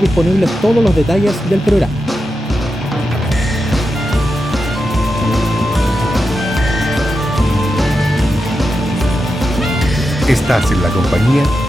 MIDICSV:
0, 0, Header, 1, 4, 480
1, 0, Start_track
1, 0, Tempo, 406780
1, 68, Time_signature, 4, 2, 24, 8
1, 13780, End_track
2, 0, Start_track
2, 0, Title_t, "Harmonica"
2, 0, Program_c, 0, 22
2, 4664, Note_on_c, 0, 77, 84
2, 4911, Note_on_c, 0, 74, 85
2, 4929, Note_off_c, 0, 77, 0
2, 5348, Note_off_c, 0, 74, 0
2, 5355, Note_on_c, 0, 77, 100
2, 5584, Note_off_c, 0, 77, 0
2, 5613, Note_on_c, 0, 72, 85
2, 5834, Note_off_c, 0, 72, 0
2, 5851, Note_on_c, 0, 72, 112
2, 6044, Note_off_c, 0, 72, 0
2, 6051, Note_on_c, 0, 72, 104
2, 6788, Note_on_c, 0, 71, 114
2, 6805, Note_off_c, 0, 72, 0
2, 7251, Note_off_c, 0, 71, 0
2, 7500, Note_on_c, 0, 79, 114
2, 8460, Note_on_c, 0, 74, 98
2, 8477, Note_off_c, 0, 79, 0
2, 8719, Note_on_c, 0, 72, 82
2, 8737, Note_off_c, 0, 74, 0
2, 8923, Note_off_c, 0, 72, 0
2, 8930, Note_on_c, 0, 72, 99
2, 9169, Note_off_c, 0, 72, 0
2, 9197, Note_on_c, 0, 69, 101
2, 9377, Note_off_c, 0, 69, 0
2, 9384, Note_on_c, 0, 69, 102
2, 9636, Note_off_c, 0, 69, 0
2, 11349, Note_on_c, 0, 77, 121
2, 11581, Note_off_c, 0, 77, 0
2, 12319, Note_on_c, 0, 77, 95
2, 12571, Note_on_c, 0, 74, 88
2, 12588, Note_off_c, 0, 77, 0
2, 13027, Note_off_c, 0, 74, 0
2, 13059, Note_on_c, 0, 77, 93
2, 13279, Note_off_c, 0, 77, 0
2, 13304, Note_on_c, 0, 72, 86
2, 13522, Note_off_c, 0, 72, 0
2, 13553, Note_on_c, 0, 72, 101
2, 13766, Note_off_c, 0, 72, 0
2, 13780, End_track
3, 0, Start_track
3, 0, Title_t, "Distorted electric guitar"
3, 0, Program_c, 1, 30
3, 71, Note_on_c, 1, 38, 101
3, 90, Note_on_c, 1, 45, 106
3, 113, Note_on_c, 1, 50, 109
3, 299, Note_off_c, 1, 50, 0
3, 304, Note_on_c, 1, 50, 82
3, 329, Note_off_c, 1, 45, 0
3, 343, Note_on_c, 1, 45, 66
3, 534, Note_off_c, 1, 38, 0
3, 539, Note_on_c, 1, 38, 94
3, 542, Note_off_c, 1, 45, 0
3, 556, Note_on_c, 1, 45, 97
3, 579, Note_off_c, 1, 50, 0
3, 583, Note_on_c, 1, 50, 96
3, 779, Note_off_c, 1, 50, 0
3, 784, Note_on_c, 1, 50, 72
3, 813, Note_off_c, 1, 45, 0
3, 827, Note_on_c, 1, 45, 57
3, 1481, Note_off_c, 1, 38, 0
3, 1486, Note_on_c, 1, 38, 77
3, 1501, Note_off_c, 1, 45, 0
3, 1515, Note_on_c, 1, 45, 72
3, 1521, Note_off_c, 1, 50, 0
3, 1526, Note_on_c, 1, 50, 76
3, 1717, Note_off_c, 1, 50, 0
3, 1722, Note_on_c, 1, 50, 73
3, 1744, Note_off_c, 1, 45, 0
3, 1759, Note_on_c, 1, 45, 59
3, 1939, Note_off_c, 1, 38, 0
3, 1943, Note_on_c, 1, 38, 100
3, 1958, Note_off_c, 1, 45, 0
3, 1961, Note_off_c, 1, 50, 0
3, 1972, Note_on_c, 1, 45, 94
3, 1975, Note_on_c, 1, 50, 101
3, 2188, Note_off_c, 1, 50, 0
3, 2202, Note_on_c, 1, 50, 81
3, 2238, Note_off_c, 1, 45, 0
3, 2253, Note_on_c, 1, 45, 62
3, 2411, Note_off_c, 1, 38, 0
3, 2425, Note_on_c, 1, 38, 83
3, 2433, Note_off_c, 1, 45, 0
3, 2447, Note_on_c, 1, 45, 87
3, 2448, Note_off_c, 1, 50, 0
3, 2463, Note_on_c, 1, 50, 98
3, 2683, Note_off_c, 1, 50, 0
3, 2697, Note_on_c, 1, 50, 73
3, 2717, Note_off_c, 1, 45, 0
3, 2732, Note_on_c, 1, 45, 65
3, 2929, Note_off_c, 1, 38, 0
3, 3421, Note_on_c, 1, 38, 66
3, 3430, Note_off_c, 1, 45, 0
3, 3442, Note_off_c, 1, 50, 0
3, 3444, Note_on_c, 1, 45, 69
3, 3456, Note_on_c, 1, 50, 82
3, 3633, Note_off_c, 1, 50, 0
3, 3647, Note_on_c, 1, 50, 63
3, 3681, Note_off_c, 1, 45, 0
3, 3695, Note_on_c, 1, 45, 59
3, 3875, Note_off_c, 1, 38, 0
3, 3885, Note_off_c, 1, 50, 0
3, 3889, Note_on_c, 1, 38, 102
3, 3896, Note_off_c, 1, 45, 0
3, 3910, Note_on_c, 1, 45, 103
3, 3928, Note_on_c, 1, 50, 116
3, 4136, Note_off_c, 1, 50, 0
3, 4150, Note_on_c, 1, 50, 69
3, 4166, Note_off_c, 1, 45, 0
3, 4181, Note_on_c, 1, 45, 61
3, 4360, Note_off_c, 1, 38, 0
3, 4374, Note_on_c, 1, 38, 77
3, 4380, Note_off_c, 1, 45, 0
3, 4394, Note_on_c, 1, 45, 85
3, 4404, Note_off_c, 1, 50, 0
3, 4419, Note_on_c, 1, 50, 82
3, 4844, Note_off_c, 1, 38, 0
3, 4858, Note_on_c, 1, 38, 98
3, 4874, Note_off_c, 1, 45, 0
3, 4889, Note_on_c, 1, 45, 97
3, 4894, Note_off_c, 1, 50, 0
3, 4908, Note_on_c, 1, 50, 124
3, 5084, Note_off_c, 1, 50, 0
3, 5099, Note_on_c, 1, 50, 75
3, 5129, Note_off_c, 1, 45, 0
3, 5143, Note_on_c, 1, 45, 58
3, 5329, Note_off_c, 1, 38, 0
3, 5344, Note_on_c, 1, 38, 79
3, 5361, Note_off_c, 1, 45, 0
3, 5367, Note_off_c, 1, 50, 0
3, 5375, Note_on_c, 1, 45, 84
3, 5381, Note_on_c, 1, 50, 80
3, 5575, Note_off_c, 1, 50, 0
3, 5590, Note_on_c, 1, 50, 76
3, 5618, Note_off_c, 1, 45, 0
3, 5632, Note_on_c, 1, 45, 60
3, 5805, Note_off_c, 1, 45, 0
3, 5811, Note_off_c, 1, 38, 0
3, 5814, Note_off_c, 1, 50, 0
3, 5819, Note_on_c, 1, 45, 101
3, 5838, Note_on_c, 1, 52, 102
3, 5860, Note_on_c, 1, 57, 110
3, 6048, Note_off_c, 1, 57, 0
3, 6062, Note_on_c, 1, 57, 84
3, 6092, Note_off_c, 1, 52, 0
3, 6107, Note_on_c, 1, 52, 72
3, 6273, Note_off_c, 1, 45, 0
3, 6288, Note_on_c, 1, 45, 72
3, 6293, Note_off_c, 1, 52, 0
3, 6307, Note_on_c, 1, 52, 83
3, 6314, Note_off_c, 1, 57, 0
3, 6328, Note_on_c, 1, 57, 78
3, 6762, Note_off_c, 1, 45, 0
3, 6770, Note_on_c, 1, 47, 105
3, 6771, Note_off_c, 1, 52, 0
3, 6782, Note_off_c, 1, 57, 0
3, 6793, Note_on_c, 1, 54, 104
3, 6805, Note_on_c, 1, 59, 99
3, 6997, Note_off_c, 1, 59, 0
3, 7011, Note_on_c, 1, 59, 80
3, 7042, Note_off_c, 1, 54, 0
3, 7056, Note_on_c, 1, 54, 58
3, 7221, Note_off_c, 1, 47, 0
3, 7235, Note_on_c, 1, 47, 76
3, 7242, Note_off_c, 1, 54, 0
3, 7256, Note_on_c, 1, 54, 82
3, 7262, Note_off_c, 1, 59, 0
3, 7276, Note_on_c, 1, 59, 82
3, 7486, Note_off_c, 1, 59, 0
3, 7500, Note_on_c, 1, 59, 81
3, 7536, Note_off_c, 1, 54, 0
3, 7550, Note_on_c, 1, 54, 64
3, 7714, Note_off_c, 1, 47, 0
3, 7722, Note_on_c, 1, 38, 108
3, 7727, Note_off_c, 1, 59, 0
3, 7735, Note_off_c, 1, 54, 0
3, 7740, Note_on_c, 1, 45, 100
3, 7760, Note_on_c, 1, 50, 103
3, 7975, Note_off_c, 1, 50, 0
3, 7990, Note_on_c, 1, 50, 73
3, 8003, Note_off_c, 1, 45, 0
3, 8017, Note_on_c, 1, 45, 67
3, 8212, Note_off_c, 1, 38, 0
3, 8233, Note_on_c, 1, 38, 69
3, 8244, Note_off_c, 1, 45, 0
3, 8253, Note_off_c, 1, 50, 0
3, 8258, Note_on_c, 1, 45, 82
3, 8267, Note_on_c, 1, 50, 83
3, 8688, Note_off_c, 1, 38, 0
3, 8702, Note_on_c, 1, 38, 92
3, 8713, Note_off_c, 1, 45, 0
3, 8724, Note_off_c, 1, 50, 0
3, 8727, Note_on_c, 1, 45, 92
3, 8738, Note_on_c, 1, 50, 111
3, 8923, Note_off_c, 1, 50, 0
3, 8937, Note_on_c, 1, 50, 76
3, 8969, Note_off_c, 1, 45, 0
3, 8983, Note_on_c, 1, 45, 71
3, 9155, Note_off_c, 1, 38, 0
3, 9169, Note_on_c, 1, 38, 78
3, 9170, Note_off_c, 1, 45, 0
3, 9184, Note_on_c, 1, 45, 77
3, 9187, Note_off_c, 1, 50, 0
3, 9202, Note_on_c, 1, 50, 93
3, 9382, Note_off_c, 1, 50, 0
3, 9396, Note_on_c, 1, 50, 70
3, 9426, Note_off_c, 1, 45, 0
3, 9440, Note_on_c, 1, 45, 60
3, 9624, Note_off_c, 1, 45, 0
3, 9634, Note_off_c, 1, 38, 0
3, 9635, Note_off_c, 1, 50, 0
3, 9638, Note_on_c, 1, 45, 104
3, 9668, Note_on_c, 1, 52, 109
3, 9679, Note_on_c, 1, 57, 117
3, 9891, Note_off_c, 1, 57, 0
3, 9905, Note_on_c, 1, 57, 80
3, 9928, Note_off_c, 1, 52, 0
3, 9942, Note_on_c, 1, 52, 68
3, 10131, Note_off_c, 1, 45, 0
3, 10149, Note_off_c, 1, 52, 0
3, 10150, Note_on_c, 1, 45, 81
3, 10162, Note_off_c, 1, 57, 0
3, 10163, Note_on_c, 1, 52, 72
3, 10176, Note_on_c, 1, 57, 89
3, 10613, Note_off_c, 1, 45, 0
3, 10620, Note_off_c, 1, 52, 0
3, 10626, Note_off_c, 1, 57, 0
3, 10633, Note_on_c, 1, 47, 96
3, 10661, Note_on_c, 1, 54, 109
3, 10671, Note_on_c, 1, 59, 95
3, 10865, Note_off_c, 1, 59, 0
3, 10879, Note_on_c, 1, 59, 75
3, 10895, Note_off_c, 1, 54, 0
3, 10909, Note_on_c, 1, 54, 59
3, 11110, Note_off_c, 1, 47, 0
3, 11132, Note_on_c, 1, 47, 77
3, 11134, Note_off_c, 1, 54, 0
3, 11148, Note_on_c, 1, 54, 74
3, 11155, Note_off_c, 1, 59, 0
3, 11169, Note_on_c, 1, 59, 74
3, 11351, Note_off_c, 1, 59, 0
3, 11365, Note_on_c, 1, 59, 68
3, 11387, Note_off_c, 1, 54, 0
3, 11401, Note_on_c, 1, 54, 67
3, 11582, Note_off_c, 1, 59, 0
3, 11585, Note_off_c, 1, 47, 0
3, 11600, Note_off_c, 1, 54, 0
3, 11603, Note_on_c, 1, 38, 105
3, 11638, Note_on_c, 1, 45, 111
3, 11652, Note_on_c, 1, 50, 112
3, 11824, Note_off_c, 1, 50, 0
3, 11838, Note_on_c, 1, 50, 75
3, 11850, Note_off_c, 1, 45, 0
3, 11864, Note_on_c, 1, 45, 56
3, 12060, Note_off_c, 1, 38, 0
3, 12074, Note_on_c, 1, 38, 80
3, 12075, Note_off_c, 1, 45, 0
3, 12089, Note_on_c, 1, 45, 71
3, 12101, Note_off_c, 1, 50, 0
3, 12115, Note_on_c, 1, 50, 96
3, 12539, Note_off_c, 1, 38, 0
3, 12553, Note_on_c, 1, 38, 93
3, 12557, Note_off_c, 1, 45, 0
3, 12572, Note_on_c, 1, 45, 102
3, 12580, Note_off_c, 1, 50, 0
3, 12594, Note_on_c, 1, 50, 108
3, 12797, Note_off_c, 1, 50, 0
3, 12811, Note_on_c, 1, 50, 84
3, 12830, Note_off_c, 1, 45, 0
3, 12844, Note_on_c, 1, 45, 68
3, 13030, Note_off_c, 1, 38, 0
3, 13044, Note_on_c, 1, 38, 66
3, 13062, Note_off_c, 1, 45, 0
3, 13076, Note_on_c, 1, 45, 83
3, 13080, Note_off_c, 1, 50, 0
3, 13094, Note_on_c, 1, 50, 76
3, 13269, Note_off_c, 1, 50, 0
3, 13283, Note_on_c, 1, 50, 81
3, 13317, Note_off_c, 1, 45, 0
3, 13331, Note_on_c, 1, 45, 65
3, 13503, Note_off_c, 1, 50, 0
3, 13504, Note_off_c, 1, 38, 0
3, 13509, Note_off_c, 1, 45, 0
3, 13523, Note_on_c, 1, 45, 112
3, 13545, Note_on_c, 1, 52, 109
3, 13570, Note_on_c, 1, 57, 118
3, 13738, Note_off_c, 1, 57, 0
3, 13779, Note_off_c, 1, 52, 0
3, 13780, Note_off_c, 1, 45, 0
3, 13780, End_track
4, 0, Start_track
4, 0, Title_t, "Drums"
4, 60, Note_on_c, 9, 46, 57
4, 69, Note_on_c, 9, 36, 111
4, 178, Note_off_c, 9, 46, 0
4, 187, Note_off_c, 9, 36, 0
4, 541, Note_on_c, 9, 38, 110
4, 541, Note_on_c, 9, 46, 56
4, 659, Note_off_c, 9, 38, 0
4, 659, Note_off_c, 9, 46, 0
4, 1029, Note_on_c, 9, 36, 111
4, 1031, Note_on_c, 9, 46, 57
4, 1147, Note_off_c, 9, 36, 0
4, 1149, Note_off_c, 9, 46, 0
4, 1496, Note_on_c, 9, 38, 110
4, 1496, Note_on_c, 9, 46, 49
4, 1614, Note_off_c, 9, 38, 0
4, 1614, Note_off_c, 9, 46, 0
4, 1981, Note_on_c, 9, 46, 57
4, 1990, Note_on_c, 9, 36, 126
4, 2099, Note_off_c, 9, 46, 0
4, 2108, Note_off_c, 9, 36, 0
4, 2453, Note_on_c, 9, 38, 106
4, 2453, Note_on_c, 9, 46, 50
4, 2571, Note_off_c, 9, 38, 0
4, 2571, Note_off_c, 9, 46, 0
4, 2945, Note_on_c, 9, 38, 62
4, 2952, Note_on_c, 9, 36, 112
4, 3063, Note_off_c, 9, 38, 0
4, 3063, Note_on_c, 9, 38, 53
4, 3070, Note_off_c, 9, 36, 0
4, 3181, Note_off_c, 9, 38, 0
4, 3314, Note_on_c, 9, 48, 58
4, 3432, Note_off_c, 9, 48, 0
4, 3438, Note_on_c, 9, 47, 80
4, 3556, Note_off_c, 9, 47, 0
4, 3671, Note_on_c, 9, 43, 89
4, 3789, Note_off_c, 9, 43, 0
4, 3800, Note_on_c, 9, 43, 82
4, 3911, Note_on_c, 9, 49, 127
4, 3915, Note_on_c, 9, 36, 127
4, 3918, Note_off_c, 9, 43, 0
4, 4029, Note_off_c, 9, 49, 0
4, 4033, Note_off_c, 9, 36, 0
4, 4393, Note_on_c, 9, 36, 102
4, 4399, Note_on_c, 9, 38, 112
4, 4399, Note_on_c, 9, 46, 62
4, 4511, Note_off_c, 9, 36, 0
4, 4517, Note_off_c, 9, 38, 0
4, 4517, Note_off_c, 9, 46, 0
4, 4871, Note_on_c, 9, 36, 121
4, 4880, Note_on_c, 9, 46, 59
4, 4989, Note_off_c, 9, 36, 0
4, 4998, Note_off_c, 9, 46, 0
4, 5352, Note_on_c, 9, 36, 116
4, 5355, Note_on_c, 9, 38, 114
4, 5355, Note_on_c, 9, 46, 60
4, 5470, Note_off_c, 9, 36, 0
4, 5473, Note_off_c, 9, 38, 0
4, 5473, Note_off_c, 9, 46, 0
4, 5832, Note_on_c, 9, 36, 117
4, 5832, Note_on_c, 9, 46, 61
4, 5950, Note_off_c, 9, 36, 0
4, 5950, Note_off_c, 9, 46, 0
4, 6297, Note_on_c, 9, 38, 107
4, 6297, Note_on_c, 9, 46, 70
4, 6309, Note_on_c, 9, 36, 118
4, 6415, Note_off_c, 9, 38, 0
4, 6415, Note_off_c, 9, 46, 0
4, 6427, Note_off_c, 9, 36, 0
4, 6784, Note_on_c, 9, 46, 67
4, 6790, Note_on_c, 9, 36, 125
4, 6902, Note_off_c, 9, 46, 0
4, 6908, Note_off_c, 9, 36, 0
4, 7256, Note_on_c, 9, 38, 112
4, 7256, Note_on_c, 9, 46, 76
4, 7269, Note_on_c, 9, 36, 114
4, 7374, Note_off_c, 9, 38, 0
4, 7374, Note_off_c, 9, 46, 0
4, 7387, Note_off_c, 9, 36, 0
4, 7750, Note_on_c, 9, 36, 127
4, 7758, Note_on_c, 9, 49, 105
4, 7868, Note_off_c, 9, 36, 0
4, 7876, Note_off_c, 9, 49, 0
4, 8226, Note_on_c, 9, 38, 113
4, 8226, Note_on_c, 9, 46, 65
4, 8227, Note_on_c, 9, 36, 118
4, 8344, Note_off_c, 9, 38, 0
4, 8344, Note_off_c, 9, 46, 0
4, 8345, Note_off_c, 9, 36, 0
4, 8704, Note_on_c, 9, 46, 60
4, 8706, Note_on_c, 9, 36, 113
4, 8822, Note_off_c, 9, 46, 0
4, 8824, Note_off_c, 9, 36, 0
4, 9184, Note_on_c, 9, 38, 119
4, 9184, Note_on_c, 9, 46, 64
4, 9187, Note_on_c, 9, 36, 116
4, 9302, Note_off_c, 9, 38, 0
4, 9302, Note_off_c, 9, 46, 0
4, 9305, Note_off_c, 9, 36, 0
4, 9662, Note_on_c, 9, 46, 68
4, 9668, Note_on_c, 9, 36, 115
4, 9780, Note_off_c, 9, 46, 0
4, 9786, Note_off_c, 9, 36, 0
4, 10145, Note_on_c, 9, 38, 114
4, 10145, Note_on_c, 9, 46, 55
4, 10149, Note_on_c, 9, 36, 116
4, 10263, Note_off_c, 9, 38, 0
4, 10263, Note_off_c, 9, 46, 0
4, 10267, Note_off_c, 9, 36, 0
4, 10627, Note_on_c, 9, 46, 63
4, 10633, Note_on_c, 9, 36, 117
4, 10745, Note_off_c, 9, 46, 0
4, 10751, Note_off_c, 9, 36, 0
4, 11108, Note_on_c, 9, 38, 105
4, 11108, Note_on_c, 9, 46, 72
4, 11114, Note_on_c, 9, 36, 111
4, 11226, Note_off_c, 9, 38, 0
4, 11226, Note_off_c, 9, 46, 0
4, 11232, Note_off_c, 9, 36, 0
4, 11577, Note_on_c, 9, 57, 105
4, 11590, Note_on_c, 9, 36, 123
4, 11695, Note_off_c, 9, 57, 0
4, 11708, Note_off_c, 9, 36, 0
4, 12056, Note_on_c, 9, 38, 103
4, 12056, Note_on_c, 9, 46, 67
4, 12067, Note_on_c, 9, 36, 113
4, 12174, Note_off_c, 9, 38, 0
4, 12174, Note_off_c, 9, 46, 0
4, 12185, Note_off_c, 9, 36, 0
4, 12542, Note_on_c, 9, 46, 72
4, 12547, Note_on_c, 9, 36, 117
4, 12660, Note_off_c, 9, 46, 0
4, 12665, Note_off_c, 9, 36, 0
4, 13030, Note_on_c, 9, 36, 124
4, 13032, Note_on_c, 9, 38, 116
4, 13032, Note_on_c, 9, 46, 66
4, 13148, Note_off_c, 9, 36, 0
4, 13150, Note_off_c, 9, 38, 0
4, 13150, Note_off_c, 9, 46, 0
4, 13501, Note_on_c, 9, 46, 62
4, 13509, Note_on_c, 9, 36, 122
4, 13619, Note_off_c, 9, 46, 0
4, 13627, Note_off_c, 9, 36, 0
4, 13780, End_track
0, 0, End_of_file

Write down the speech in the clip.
disponibles todos los detalles del programa. Estás en la compañía